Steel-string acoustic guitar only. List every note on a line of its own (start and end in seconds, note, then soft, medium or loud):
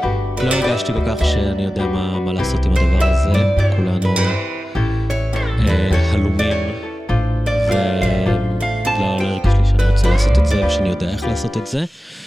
0.37 0.51 D3 medium
0.51 0.61 F#3 medium
0.62 1.17 G3 medium
1.19 2.08 F#3 medium
2.76 2.98 E3 medium
3.00 3.30 G3 medium
3.34 3.56 F3 medium
3.59 4.00 E3 medium
4.02 4.16 D3 medium
4.16 4.27 D#3 medium
4.27 4.62 E3 medium
5.11 5.33 E3 medium
5.33 5.64 C#3 medium
5.67 5.90 D3 medium
5.92 6.35 E3 medium
6.39 6.51 F3 medium
6.51 6.97 E3 medium
7.46 7.68 F3 medium
7.72 8.01 A3 medium
8.03 8.26 G3 medium
8.60 8.84 A3 medium
8.85 9.16 C4 medium
9.18 9.42 B3 medium
9.80 10.03 D3 medium
10.04 10.46 F3 medium
10.51 11.51 F3 medium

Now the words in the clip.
לא הרגשתי כל כך שאני יודע מה, מה לעשות עם הדבר הזה. כולנו אה, הלומים, ולא לא הרגיש לי שאני רוצה לעשות את זה ושאני יודע איך לעשות את זה.